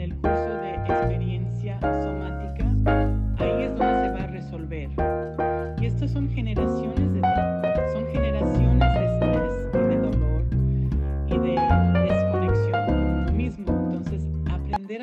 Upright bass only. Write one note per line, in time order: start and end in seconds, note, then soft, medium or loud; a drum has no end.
0.10 0.23 C#2 medium
0.24 0.73 D#2 medium
0.77 0.88 G2 medium
0.89 1.02 E2 medium
1.02 1.78 A#1 medium
1.81 2.57 C#2 medium
2.60 3.36 G#1 medium
3.40 4.15 G#1 medium
4.20 4.95 C#2 medium
4.99 5.74 D#2 medium
5.78 6.53 A#1 medium
6.56 6.95 D#2 medium
6.97 7.35 F#2 medium
7.35 7.74 F2 medium
7.75 8.14 D#2 medium
8.15 8.53 C#2 medium
8.55 8.93 B1 medium
8.94 9.32 A#1 medium
9.33 9.72 F#1 medium
9.73 10.11 G#1 medium
10.13 10.51 A#1 medium
10.52 10.90 C2 medium
10.92 11.30 C#2 medium
11.31 11.69 D#2 medium
11.69 12.08 F2 medium
12.09 12.48 F#2 medium
12.49 12.87 G#2 medium
12.88 13.27 C#2 medium
13.27 13.52 D#2 medium
13.54 muted upright bass stroke soft
13.67 14.06 F2 medium
14.06 14.45 D#2 medium
14.46 14.77 C#2 medium